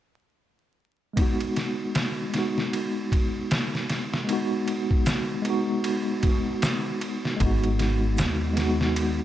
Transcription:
1.13 tine electric piano G#3 B3, kick, ride
1.18 tine electric piano D#4 F#4
1.41 ride
1.56 snare, ride
1.95 snare, ride
2.30 tine electric piano G#3 B3, ride
2.34 tine electric piano D#4, snare
2.39 tine electric piano F#4
2.58 snare
2.73 ride
3.12 kick, ride
3.51 snare, ride
3.75 snare
3.90 snare, ride
4.14 snare
4.24 tine electric piano G#3 B3
4.29 tine electric piano D#4, ride
4.33 tine electric piano F#4
4.68 ride
4.91 kick
5.06 snare, ride, shaker
5.42 tine electric piano G#3 B3, ride
5.48 tine electric piano D#4 F#4
5.84 ride
6.23 kick, ride
6.62 snare, ride, shaker
7.01 ride
7.25 snare
7.36 tine electric piano G#3 B3, kick, ride
7.41 upright bass G#1, tine electric piano D#4
7.46 tine electric piano F#4
7.64 ride
7.79 snare, ride
8.18 upright bass D#2, snare, ride, shaker
8.53 tine electric piano G#3 B3, ride
8.58 tine electric piano D#4, snare
8.62 tine electric piano F#4
8.81 snare
8.96 ride

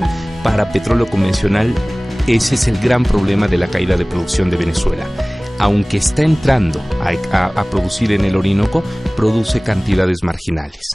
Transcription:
Already playing: clean electric guitar B3, string section B4
0.02 picked electric bass E2, overdriven electric guitar E3, string section E4 B5, upright piano G#5, kick, closed hi-hat
0.06 overdriven electric guitar B3 E4 G#4, string section G#5
0.27 clean electric guitar E4, open hi-hat
0.46 picked electric bass F#2, overdriven electric guitar E3 B3 E4 G#4, clean electric guitar F#4, upright piano E5, kick, snare, clap, closed hi-hat
0.59 clean electric guitar G#4
0.69 picked electric bass E2, overdriven electric guitar B3 E4 G#4, open hi-hat
0.89 overdriven electric guitar E3 B3 E4 G#4, upright piano D#5, kick, closed hi-hat
1.12 picked electric bass G#2, overdriven electric guitar B3 E4 G#4, open hi-hat
1.21 upright piano C#5
1.33 overdriven electric guitar E3 B3 E4 G#4, kick, snare, clap, closed hi-hat
1.54 picked electric bass D#2, clean electric guitar G#4, upright piano C#5, open hi-hat
1.75 picked electric bass B1, overdriven electric guitar B2 F#3 B3 D#4 F#4, string section D#4 F#5, upright piano B4, kick, snare
1.87 snare
1.98 clean electric guitar D#4
2.09 snare
2.19 picked electric bass C#2, overdriven electric guitar F#3 B3 D#4 F#4, kick, snare, clap
2.40 picked electric bass B1, overdriven electric guitar B3 D#4 F#4, snare
2.52 snare
2.62 overdriven electric guitar F#3 B3 D#4 F#4, kick
2.73 snare
2.83 picked electric bass D#2, overdriven electric guitar B3 D#4 F#4, snare
3.04 picked electric bass A#1, overdriven electric guitar F#3 B3 D#4 F#4, kick, snare, clap
3.16 snare
3.26 picked electric bass A#1, clean electric guitar F#4, snare
3.38 snare
3.47 picked electric bass B1, overdriven electric guitar B2 F#3 B3 D#4 F#4, upright piano G#4, kick, crash
3.68 picked electric bass B1, clean electric guitar B3, upright piano A4, open hi-hat
3.89 overdriven electric guitar F#3 B3 D#4 F#4, upright piano G#4, kick, snare, closed hi-hat
4.11 overdriven electric guitar B3 D#4 F#4, upright piano A4, open hi-hat
4.32 overdriven electric guitar F#3 B3 D#4 F#4, upright piano A4, kick, closed hi-hat
4.54 picked electric bass D#2, clean electric guitar F#4, upright piano A4, open hi-hat
4.75 picked electric bass B1, overdriven electric guitar F#3 B3 D#4 F#4, upright piano B4, kick, snare, closed hi-hat
4.98 picked electric bass C#2, overdriven electric guitar B3 D#4 F#4, upright piano C#5, open hi-hat
5.18 picked electric bass B1, overdriven electric guitar B2 F#3 B3 D#4 F#4, upright piano D#5, kick, closed hi-hat
5.39 picked electric bass B1, clean electric guitar B3, upright piano B4, open hi-hat
5.63 overdriven electric guitar F#3 B3 D#4 F#4, kick, snare, closed hi-hat
5.84 overdriven electric guitar B3 D#4 F#4, open hi-hat
6.05 overdriven electric guitar F#3 B3 D#4 F#4, kick, closed hi-hat
6.27 picked electric bass D#2, clean electric guitar E4, open hi-hat
6.37 clean electric guitar F#4
6.48 picked electric bass B1, overdriven electric guitar F#3 B3 D#4 F#4, kick, snare, closed hi-hat
6.69 picked electric bass C#2, overdriven electric guitar B3 D#4 F#4, clean electric guitar E4, open hi-hat
6.80 clean electric guitar F#4
6.90 picked electric bass B1, overdriven electric guitar B2 F#3 B3 D#4 F#4, upright piano B4, kick, closed hi-hat
7.12 picked electric bass B1, clean electric guitar B3, upright piano B4, open hi-hat
7.33 overdriven electric guitar F#3 B3 D#4 F#4, upright piano C#5, kick, snare
7.50 upright piano C#5
7.55 overdriven electric guitar B3 D#4 F#4, upright piano B4, open hi-hat
7.76 overdriven electric guitar F#3 B3 D#4 F#4, upright piano D#5, kick, closed hi-hat
7.98 picked electric bass D#2, clean electric guitar F#4, open hi-hat
8.19 picked electric bass B1, overdriven electric guitar F#3 B3 D#4 F#4, upright piano C#5, kick, snare, closed hi-hat
8.41 picked electric bass C#2, overdriven electric guitar B3 D#4 F#4, open hi-hat
8.62 picked electric bass B1, overdriven electric guitar B2 F#3 B3 D#4 F#4, upright piano B4, kick, closed hi-hat
8.84 picked electric bass B1, clean electric guitar B3, open hi-hat
9.05 overdriven electric guitar F#3 B3 D#4 F#4, upright piano B4, kick, snare, closed hi-hat
9.27 overdriven electric guitar B3 D#4 F#4, clean electric guitar C#4, upright piano C#5, open hi-hat
9.38 clean electric guitar D#4
9.48 overdriven electric guitar F#3 B3 D#4 F#4, upright piano D#5, kick, closed hi-hat
9.70 picked electric bass B1, clean electric guitar E4, open hi-hat
9.82 clean electric guitar F#4
9.91 picked electric bass G#1, overdriven electric guitar F#3 B3 D#4 F#4, kick, snare, closed hi-hat

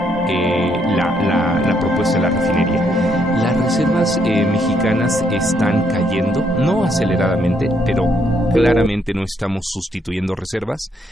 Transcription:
Already playing: ambient pad F3 A3 C4 D4 C5 D5 A5, synth texture C5 C6, celesta D5 E5 F5 A5
6.57 double bass section A#1, ambient pad A#3
7.43 ambient pad D4
7.77 ambient pad D5 A5
8.54 celesta E4 A#4

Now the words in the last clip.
eh, la, la, propuesta de la refinería. Las reservas eh, mexicanas están cayendo, no aceleradamente, pero claramente no estamos sustituyendo reservas.